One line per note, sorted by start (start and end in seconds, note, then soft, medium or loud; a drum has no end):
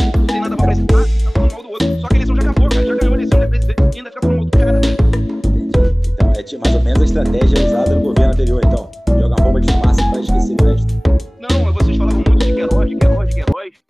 0.00 0.10 G#3 loud
0.00 0.10 B3 medium
0.00 0.11 E4 loud
0.00 0.10 F#5 medium
0.14 0.55 G#3 medium
0.14 0.55 B3 medium
0.14 0.56 E4 medium
0.14 kick loud
0.14 high bongo medium
0.28 0.41 G#5 medium
0.28 cross-stick loud
0.28 snare medium
0.28 closed hi-hat medium
0.45 closed hi-hat medium
0.59 0.85 F#1 medium
0.59 0.87 G#3 medium
0.59 0.87 B3 medium
0.59 0.87 E4 medium
0.59 0.71 F#5 medium
0.59 closed hi-hat medium
0.59 low bongo medium
0.89 1.29 A1 loud
0.89 1.02 A3 loud
0.89 1.03 C#4 medium
0.89 1.03 E4 loud
0.89 1.01 A4 loud
0.89 kick loud
0.89 closed hi-hat medium
0.89 crash loud
0.89 high bongo medium
1.20 closed hi-hat medium
1.35 1.48 C#2 medium
1.35 1.47 A3 medium
1.35 1.48 C#4 medium
1.35 1.48 E4 medium
1.35 1.46 C#5 medium
1.35 kick medium
1.35 high bongo medium
1.50 closed hi-hat medium
1.80 2.06 E2 medium
1.80 1.94 A3 medium
1.80 1.94 C#4 medium
1.80 1.94 E4 medium
1.80 1.92 C#5 medium
1.80 cross-stick loud
1.80 snare loud
1.80 closed hi-hat medium
1.80 low bongo medium
2.10 2.51 A1 loud
2.10 2.53 A3 loud
2.10 2.53 C#4 medium
2.10 2.53 E4 loud
2.10 kick loud
2.10 closed hi-hat medium
2.10 high bongo medium
2.41 closed hi-hat medium
2.41 high bongo medium
2.57 2.83 A1 loud
2.57 2.98 A3 medium
2.57 2.98 C#4 medium
2.57 2.98 E4 medium
2.57 kick loud
2.57 high bongo medium
2.71 3.15 B4 medium
2.71 cross-stick loud
2.71 snare loud
2.71 closed hi-hat medium
2.87 high bongo medium
3.01 3.15 G#1 medium
3.01 3.29 A3 medium
3.01 3.29 C#4 medium
3.01 3.30 E4 medium
3.01 closed hi-hat medium
3.01 low bongo medium
3.31 3.72 A1 loud
3.31 3.45 A3 medium
3.31 3.45 C#4 medium
3.31 3.45 E4 loud
3.31 3.44 C#5 loud
3.31 kick loud
3.31 closed hi-hat medium
3.31 high bongo medium
3.62 closed hi-hat medium
3.78 3.90 C#2 medium
3.78 3.90 A3 medium
3.78 3.90 C#4 medium
3.78 3.90 E4 medium
3.78 3.89 C#5 medium
3.78 kick medium
3.78 high bongo medium
3.92 closed hi-hat medium
4.22 4.49 E2 loud
4.22 4.36 A3 medium
4.22 4.36 C#4 medium
4.22 4.36 E4 medium
4.22 4.35 B4 medium
4.22 closed hi-hat medium
4.22 low bongo medium
4.53 4.93 A1 loud
4.53 4.95 A3 loud
4.53 4.95 C#4 medium
4.53 4.96 E4 loud
4.53 4.97 C#5 loud
4.53 kick loud
4.53 closed hi-hat medium
4.53 high bongo medium
4.83 cross-stick medium
4.83 snare loud
4.83 closed hi-hat medium
4.83 high bongo medium
4.99 5.25 A1 loud
4.99 5.40 A3 medium
4.99 5.40 C#4 medium
4.99 5.40 E4 medium
4.99 kick loud
4.99 high bongo medium
5.13 cross-stick loud
5.13 closed hi-hat medium
5.29 high bongo medium
5.43 5.58 G#1 medium
5.43 5.72 A3 medium
5.43 5.72 C#4 medium
5.43 5.72 E4 medium
5.43 closed hi-hat medium
5.43 low bongo medium
5.74 6.14 E1 loud
5.74 5.87 G#3 loud
5.74 5.88 B3 medium
5.74 5.88 E4 loud
5.74 5.86 B4 loud
5.74 kick loud
5.74 closed hi-hat medium
5.74 high bongo medium
6.04 closed hi-hat medium
6.20 6.33 G#1 loud
6.20 6.32 G#3 medium
6.20 6.32 B3 medium
6.20 6.33 E4 medium
6.20 6.31 E5 medium
6.20 kick medium
6.20 high bongo medium
6.35 closed hi-hat medium
6.64 6.97 B1 medium
6.64 6.78 G#3 medium
6.64 6.78 B3 medium
6.64 6.79 E4 medium
6.64 6.77 E5 medium
6.64 cross-stick loud
6.64 snare loud
6.64 closed hi-hat medium
6.64 low bongo medium
6.95 7.36 E1 loud
6.95 7.38 G#3 loud
6.95 7.38 B3 medium
6.95 7.38 E4 loud
6.95 kick loud
6.95 closed hi-hat medium
6.95 high bongo medium
7.25 closed hi-hat medium
7.25 high bongo medium
7.41 7.68 E1 loud
7.41 7.83 G#3 medium
7.41 7.83 B3 medium
7.41 7.83 E4 medium
7.41 kick loud
7.41 high bongo medium
7.56 8.00 D5 loud
7.56 cross-stick loud
7.56 snare loud
7.56 closed hi-hat medium
7.72 high bongo medium
7.86 8.00 E1 medium
7.86 8.14 G#3 medium
7.86 8.14 B3 medium
7.86 8.14 E4 medium
7.86 closed hi-hat medium
7.86 low bongo medium
8.16 8.57 E1 loud
8.16 8.30 G#3 medium
8.16 8.30 B3 medium
8.16 8.30 E4 loud
8.16 8.29 E5 loud
8.16 kick loud
8.16 closed hi-hat medium
8.16 high bongo medium
8.33 closed hi-hat medium
8.47 closed hi-hat medium
8.63 8.75 G#1 medium
8.63 8.75 G#3 medium
8.63 8.75 B3 medium
8.63 8.75 E4 medium
8.63 8.74 E5 medium
8.63 kick loud
8.63 high bongo medium
8.77 closed hi-hat medium
8.93 closed hi-hat soft
9.07 9.33 B1 medium
9.07 9.21 G#3 medium
9.07 9.21 B3 medium
9.07 9.21 E4 medium
9.07 9.19 D5 medium
9.07 closed hi-hat medium
9.07 low bongo medium
9.38 9.78 E1 loud
9.38 9.80 G#3 loud
9.38 9.80 B3 medium
9.38 9.80 E4 loud
9.38 9.50 E5 medium
9.38 kick loud
9.38 closed hi-hat medium
9.38 high bongo medium
9.68 9.80 F#5 medium
9.68 kick medium
9.68 cross-stick medium
9.68 snare loud
9.68 closed hi-hat medium
9.68 high bongo medium
9.84 10.10 F#1 medium
9.84 10.25 G#3 medium
9.84 10.25 B3 medium
9.84 10.25 E4 medium
9.84 kick loud
9.84 high bongo medium
9.98 10.11 G#5 medium
9.98 cross-stick loud
9.98 snare medium
9.98 closed hi-hat medium
10.14 closed hi-hat medium
10.14 high bongo medium
10.28 10.42 E1 medium
10.28 10.56 G#3 medium
10.28 10.57 B3 medium
10.28 10.57 E4 medium
10.28 10.41 F#5 medium
10.28 closed hi-hat medium
10.28 low bongo medium
10.58 10.99 A1 loud
10.58 10.72 A3 medium
10.58 10.72 C#4 medium
10.58 10.72 E4 loud
10.58 10.71 A4 loud
10.58 kick loud
10.58 closed hi-hat medium
10.58 high bongo medium
10.89 closed hi-hat medium
11.05 11.17 C#2 medium
11.05 11.17 A3 medium
11.05 11.17 C#4 medium
11.05 11.17 E4 medium
11.05 11.16 C#5 medium
11.05 kick medium
11.05 high bongo medium
11.20 closed hi-hat medium
11.49 11.76 E2 medium
11.49 11.63 A3 medium
11.49 11.63 C#4 medium
11.49 11.63 E4 medium
11.49 11.62 C#5 medium
11.49 cross-stick loud
11.49 snare loud
11.49 closed hi-hat medium
11.49 low bongo medium
11.80 12.20 A1 loud
11.80 12.22 A3 loud
11.80 12.23 C#4 medium
11.80 12.23 E4 loud
11.80 kick loud
11.80 closed hi-hat medium
11.80 high bongo medium
12.10 closed hi-hat medium
12.10 high bongo medium
12.26 12.52 A1 medium
12.26 12.67 A3 medium
12.26 12.67 C#4 medium
12.26 12.68 E4 medium
12.26 kick loud
12.26 high bongo medium
12.40 12.84 B4 medium
12.40 12.45 C#5 medium
12.40 cross-stick loud
12.40 snare loud
12.40 closed hi-hat medium
12.57 high bongo medium
12.71 12.85 G#1 medium
12.71 12.99 A3 medium
12.71 12.99 C#4 medium
12.71 12.99 E4 medium
12.71 closed hi-hat medium
12.71 low bongo medium
13.01 13.41 A1 loud
13.01 13.15 A3 medium
13.01 13.15 C#4 medium
13.01 13.15 E4 loud
13.01 13.14 C#5 loud
13.01 kick loud
13.01 closed hi-hat medium
13.01 high bongo medium
13.31 closed hi-hat medium
13.47 13.52 C#2 medium
13.47 13.52 A3 medium
13.47 13.52 C#4 medium
13.47 13.52 E4 medium
13.47 13.52 C#5 medium
13.47 kick medium
13.47 high bongo medium